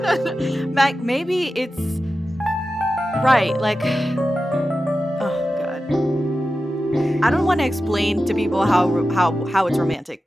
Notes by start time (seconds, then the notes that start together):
Already playing: C3 E3 A#3 G4 A4 C5
0.39 D3 F3 C4
1.77 F2 E3 A3
2.40 G#5
2.46 A5
2.81 G5
2.98 F5
3.13 A#2 D3 A3 E5
3.30 C#5 D5
3.49 C5
3.82 C#3 F3 B3 D#5
4.18 C#5
4.36 F5
4.52 D3 F3 C4 D5
4.70 E5
4.87 D5
5.21 C5
5.89 D3 C4 E4 F4
5.94 G4
6.93 D3 C4 E4 F4
6.97 G4
7.28 F2 A3 D4 E4
7.32 F#4
7.39 G4
7.83 A3 E4
7.99 D4 G4
8.17 C4 F4
8.33 E4 A4
8.52 G4 C5
8.65 A#2 A3 C4 D4 E4
8.69 F4
8.76 G4
9.69 C#3 B3 D#4 F4
9.73 G4